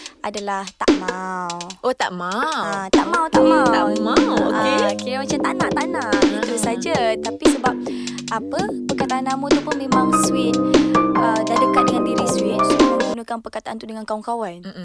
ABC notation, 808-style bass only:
X:1
M:4/4
L:1/16
Q:1/4=146
K:Cm
V:1 name="808-style bass" clef=bass
z16 | z16 | A,,,3 A,,,2 E,,2 z3 A,,,2 A,,4- | A,,3 A,,, A,,,2 E,, A,,,2 A,,3 z4 |
G,,,2 G,, D,,3 G,, z3 G,,,2 G,,,4- | G,,, G,,2 F,,, G,,,2 G,,, G,,,6- G,,, G,,2 | C,,3 C,,2 G,,2 z3 C,,2 C,4- | C,3 C,, C,,2 G,, C,,2 C,3 z4 |]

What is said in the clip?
adalah tak mau. Oh tak mau. Uh, tak mau, okay, tak mau. Tak mau. Okay. Uh, kira macam tak nak, tak nak. Uh-huh. Itu saja. Tapi sebab apa perkataan nama tu pun memang sweet uh, dah dekat dengan diri sweet sweet memang gunakan perkataan tu dengan kawan-kawan